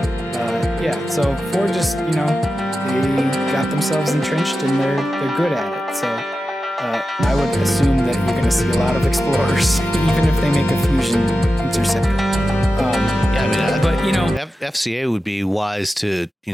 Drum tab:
CC |----------------|----------------|----------------|x---------------|
SH |xxxxxxxxxxxxxxxx|xxxxxxxxxxxxxxxx|----------------|xxxxxxxxxxxxxxxx|
T2 |----------------|----------------|----------------|---------o------|
BD |o---o---o---o---|o---o---o---o---|----------------|o---o---o---o---|

CC |----------------|----------------|
SH |xxxxxxxxxxxxxxxx|xxxxxxxxxxxxxxxx|
T2 |---o---o--------|---------o------|
BD |o---o---o---o---|o---o---o---o---|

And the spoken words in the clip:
uh, yeah, so Ford just you know they got themselves entrenched and they're they're good at it. So uh, I would assume that you're going to see a lot of Explorers, even if they make a Fusion Interceptor. Um, yeah, I mean, I, but you know, F- FCA would be wise to you